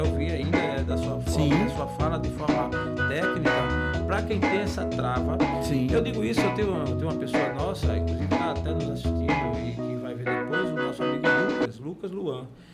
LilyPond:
<<
  \new Staff \with { instrumentName = "Tine electric piano" } { \time 4/4 \key e \major \tempo 4 = 123 << { r2. <gis' e''>8 <b' gis''>8~ | <b' gis''>8 r2. r8 | r1 | r2. <b' gis''>8 <a' fis''>8~ |
<a' fis''>8 r2. r8 | r1 | } \\ { <b e' gis' e''>8. r16 <b e' gis' e''>8 r16 <b e' gis' e''>8 r16 <b e' gis' e''>8 r4 | <b dis' fis' dis''>8. r16 <b dis' fis' dis''>8 r16 <b dis' fis' dis''>8 r16 <b dis' fis' dis''>8 r16 <b dis' fis' fis''>8 r16 | <b e' fis' gis' e''>8. r16 <b e' gis' cis''>8 r16 <b e' gis' e''>8 r16 <b e' gis' e''>8 r16 <b e' gis' e''>8 r16 | <b dis' fis' dis''>8. r16 <b dis' fis' dis''>8 r16 <b dis' fis' dis''>8 r16 <b dis' fis' dis''>8 r4 |
<b e' gis' dis'' e''>8. r16 <b e' gis' e''>8 r16 <b e' gis' e''>8 r16 <b e' gis' e''>8 r16 <b e' gis' e''>8 r16 | <b dis' fis' dis''>8. r16 <b dis' fis' dis''>8 r16 <b dis' fis' dis''>8 r16 <b dis' fis' dis''>8 r16 <b dis' fis' dis''>8 r16 | } >> }
  \new Staff \with { instrumentName = "Tine electric piano" } { \clef bass \time 4/4 \key e \major e4. r2 r8 | b,4. r2 r8 | e4. r2 r8 | b,4. r2 r8 |
e4. r2 r8 | b,4. r2 r8 | }
  \new Staff \with { instrumentName = "Clean electric guitar" } { \time 4/4 \key e \major r4 <b e' gis' b'>16 r4. r16 <b e' gis' b'>16 r8. | r4 <b dis' fis' b'>16 r4. r16 <b dis' fis' b'>16 r8. | r4 <b e' gis' b'>16 r4. r16 <b e' gis' b'>16 r8. | r4 <b dis' fis' b'>16 r4. r16 <b dis' fis' b'>16 r8. |
r4 <b e' gis' b'>16 r4. r16 <b e' gis' b'>16 r8. | r4 <b dis' fis' b'>16 r4. r16 <b dis' fis' b'>16 r8. | }
  \new Staff \with { instrumentName = "Saxophone section" } { \time 4/4 \key e \major r1 | r4. <fis dis' b'>16 r16 <fis dis' b'>16 r16 <fis dis' b'>16 r16 <fis dis' b'>4 | r1 | r1 |
r1 | r4. <fis dis' b'>16 r16 <fis dis' b'>16 r16 <fis dis' b'>16 r16 <fis dis' b'>4 | }
  \new Staff \with { instrumentName = "Picked electric bass" } { \clef bass \time 4/4 \key e \major e,8. fis,16 r8 e,8 b,,8 e,8 cis,8 ais,,8 | b,,8. a,,16 b,,8 gis,,8 fis,,16 a,,16 r16 b,,8 cis,16 dis,8 | e,8. fis,16 r8 e,8 b,,8 e,8 cis,8 ais,,8 | b,,8. a,,16 b,,8 gis,,8 fis,,8 a,,4 gis,,8 |
e,8. fis,16 gis,8 e,8 b,,8 e,8 cis,8 ais,,8 | r1 | }
  \new DrumStaff \with { instrumentName = "Drums" } \drummode { \time 4/4 <hh bd>8 hh16 sn16 <hh sn>8 <hh bd>8 hh8 <hh bd>8 <hh sn>8 <hh bd>8 | <hh bd>8 <hh bd>16 sn16 <hh sn>8 <hh bd>8 hh8 hh8 <hh sn>8 <hh bd>8 | <hh bd>8 hh16 sn16 <hh sn>8 <hh bd sn>8 hh8 <hh bd>8 <hh sn>8 <hh bd>8 | <hh bd>8 hh8 <hh sn>8 <hh bd>8 hh8 hh8 <hh sn>8 <hh bd sn>8 |
<hh bd>8 hh16 sn16 <hh sn>8 <hh bd>8 hh8 <hh bd>8 <hh sn>8 <hho bd sn>8 | r4 r4 r4 sn16 sn16 sn16 sn16 | }
>>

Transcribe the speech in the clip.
Eu vi ainda é, da sua forma, Sim. da sua fala de forma técnica, para quem tem essa trava. Sim. Eu digo isso, eu tenho, eu tenho uma pessoa nossa, inclusive está até nos assistindo e que vai ver depois, o nosso amigo Lucas, Lucas Luan.